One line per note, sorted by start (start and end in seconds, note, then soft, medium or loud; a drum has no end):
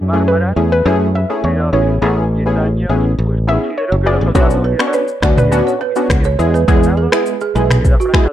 0.00 0.52 F#2 loud
0.00 0.24 E5 loud
0.13 0.35 A3 medium
0.13 0.35 C#4 medium
0.13 0.35 E4 medium
0.13 0.35 G#4 medium
0.28 0.69 B4 medium
0.56 0.82 E2 medium
0.56 0.79 A3 medium
0.56 0.79 C#4 medium
0.56 0.79 E4 medium
0.56 0.79 G#4 medium
0.72 1.12 B4 medium
0.85 1.24 F#2 loud
0.85 1.08 A3 medium
0.85 1.08 C#4 medium
0.85 1.08 E4 medium
0.85 1.08 G#4 loud
1.15 1.45 E5 loud
1.30 1.51 A3 medium
1.30 1.51 C#4 medium
1.30 1.51 E4 medium
1.30 1.52 G#4 medium
1.44 1.69 E2 medium
1.44 1.57 C#5 medium
1.72 1.98 A1 loud
1.72 1.95 B3 medium
1.72 1.95 C#4 medium
1.72 1.95 E4 medium
1.72 1.95 G#4 medium
1.72 3.73 C#5 medium
2.02 2.85 A1 loud
2.02 2.24 B3 medium
2.02 2.24 C#4 medium
2.02 2.24 E4 medium
2.02 2.24 G#4 loud
2.46 2.68 B3 medium
2.46 2.68 C#4 medium
2.46 2.68 E4 medium
2.46 2.68 G#4 medium
2.89 3.15 A1 medium
2.89 3.12 B3 medium
2.89 3.12 C#4 medium
2.89 3.12 E4 medium
2.89 3.12 G#4 medium
3.19 3.57 A1 loud
3.47 3.70 B3 medium
3.47 3.70 C#4 medium
3.47 3.70 E4 medium
3.47 3.70 G#4 medium
3.47 3.78 E5 loud
3.78 4.04 C#5 medium
3.92 4.17 F#1 medium
4.06 4.28 B3 medium
4.06 4.28 C#4 medium
4.06 4.28 E4 medium
4.06 4.28 G#4 medium
4.06 4.89 D5 loud
4.21 4.33 A1 medium
4.35 4.73 B1 loud
4.35 4.57 B3 loud
4.35 4.57 C#4 medium
4.35 4.57 D4 medium
4.35 4.57 F#4 loud
4.35 4.43 C#5 medium
4.35 kick loud
4.35 shaker medium
4.50 shaker medium
4.64 4.72 B4 medium
4.79 5.01 B3 medium
4.79 5.01 C#4 medium
4.79 5.01 D4 medium
4.79 5.01 F#4 medium
4.79 4.87 D5 medium
4.79 finger snap medium
4.79 cross-stick loud
4.79 shaker medium
4.87 4.94 C#5 medium
4.93 5.35 B4 medium
4.93 5.01 C#5 medium
4.93 shaker medium
5.08 shaker soft
5.22 5.61 D2 loud
5.22 5.44 B3 medium
5.22 5.45 C#4 medium
5.22 5.45 D4 medium
5.22 5.45 F#4 medium
5.22 5.31 D5 medium
5.22 finger snap medium
5.22 kick loud
5.22 cross-stick medium
5.22 shaker medium
5.38 6.35 B4 medium
5.38 5.45 D5 medium
5.38 mid tom loud
5.38 shaker medium
5.51 5.74 B3 loud
5.51 5.74 C#4 medium
5.51 5.74 D4 medium
5.51 5.74 F#4 loud
5.51 shaker medium
5.67 5.74 C#5 medium
5.67 shaker soft
5.81 5.89 B4 medium
5.96 6.17 B3 medium
5.96 6.18 C#4 medium
5.96 6.18 D4 medium
5.96 6.18 F#4 medium
5.96 shaker medium
6.10 6.35 C#2 loud
6.10 finger snap medium
6.10 kick loud
6.10 cross-stick loud
6.10 shaker medium
6.24 6.32 C#5 medium
6.24 shaker medium
6.39 6.64 E2 loud
6.39 6.61 G#3 medium
6.39 6.61 B3 medium
6.39 6.61 E4 medium
6.39 6.61 G#4 medium
6.39 shaker medium
6.54 6.62 B4 medium
6.54 shaker soft
6.68 7.06 E2 loud
6.68 6.90 G#3 loud
6.68 6.90 B3 medium
6.68 6.90 E4 medium
6.68 6.90 G#4 loud
6.68 6.76 B4 loud
6.68 kick loud
6.68 shaker medium
6.83 shaker medium
6.97 7.05 G#4 medium
7.12 7.34 G#3 medium
7.12 7.34 B3 medium
7.12 7.34 E4 medium
7.12 7.34 G#4 medium
7.12 7.20 B4 medium
7.12 finger snap medium
7.12 cross-stick loud
7.12 shaker medium
7.26 shaker medium
7.41 7.49 G#4 medium
7.41 shaker soft
7.55 7.94 B1 medium
7.55 7.78 G#3 medium
7.55 7.78 B3 medium
7.55 7.78 E4 medium
7.55 7.78 G#4 medium
7.55 7.64 B4 medium
7.55 shaker medium
7.70 finger snap medium
7.70 cross-stick loud
7.70 mid tom loud
7.70 shaker medium
7.85 kick loud
7.85 shaker medium
8.00 8.07 F#4 medium
8.00 shaker soft
8.13 8.29 G#3 medium
8.13 8.29 B3 medium
8.13 8.29 E4 medium
8.13 8.29 G#4 medium
8.13 finger snap medium
8.13 kick loud
8.13 cross-stick loud